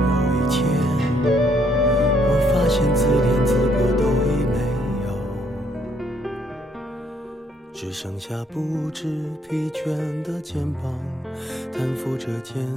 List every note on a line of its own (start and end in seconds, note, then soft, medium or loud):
0.00 0.72 B1 medium
0.00 0.77 C#3 medium
0.00 0.77 F#3 medium
0.00 2.69 B3 medium
0.00 0.77 D#4 medium
0.00 2.13 B4 medium
0.00 8.26 C#6 medium
0.76 8.20 G1 medium
0.76 8.24 B2 medium
1.22 8.24 A4 medium
1.22 3.28 A4 medium
1.22 1.30 D5 loud
1.28 1.39 C#5 medium
1.37 2.16 D5 loud
1.66 8.24 G3 medium
2.15 2.63 C#5 loud
2.46 8.24 A3 medium
2.46 8.24 D4 medium
2.61 4.01 B4 loud
3.09 3.97 G4 medium
3.79 5.83 F#4 soft
4.00 4.46 A4 medium
4.47 7.73 B4 loud
4.87 9.14 G3 medium
5.84 6.74 F#4 medium
6.56 7.47 A4 medium
7.25 11.52 F#4 medium
7.25 11.49 D6 medium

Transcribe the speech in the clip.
有一天，我发现自恋资格都已没有只剩下不知疲倦的肩膀，担负着简